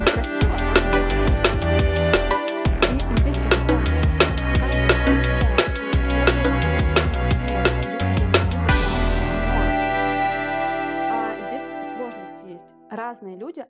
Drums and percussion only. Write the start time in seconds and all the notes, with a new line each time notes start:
0.07 snare, closed hi-hat
0.15 kick
0.24 closed hi-hat
0.41 kick, closed hi-hat
0.58 closed hi-hat
0.76 snare, closed hi-hat
0.93 closed hi-hat
1.10 closed hi-hat
1.27 kick, closed hi-hat
1.44 snare, closed hi-hat
1.53 kick
1.62 closed hi-hat
1.79 kick, closed hi-hat
1.96 closed hi-hat
2.13 snare, closed hi-hat
2.31 closed hi-hat
2.48 closed hi-hat
2.65 kick, closed hi-hat
2.82 snare, closed hi-hat
2.91 kick
3.00 closed hi-hat
3.17 kick, closed hi-hat
3.34 closed hi-hat
3.51 snare, closed hi-hat
3.69 closed hi-hat
3.86 closed hi-hat
4.03 kick, closed hi-hat
4.20 snare, closed hi-hat
4.29 kick
4.38 closed hi-hat
4.55 kick, closed hi-hat
4.72 closed hi-hat
4.89 snare, closed hi-hat
5.07 closed hi-hat
5.24 closed hi-hat
5.41 kick, closed hi-hat
5.58 snare, closed hi-hat
5.67 kick
5.76 closed hi-hat
5.93 kick, closed hi-hat
6.10 closed hi-hat
6.27 snare, closed hi-hat
6.45 closed hi-hat
6.62 closed hi-hat
6.79 kick, closed hi-hat
6.96 snare, closed hi-hat
7.05 kick
7.14 closed hi-hat
7.31 kick, closed hi-hat
7.48 closed hi-hat
7.65 snare, closed hi-hat
7.82 closed hi-hat
8.00 closed hi-hat
8.17 kick, closed hi-hat
8.34 snare, closed hi-hat
8.43 kick
8.51 closed hi-hat
8.69 kick, crash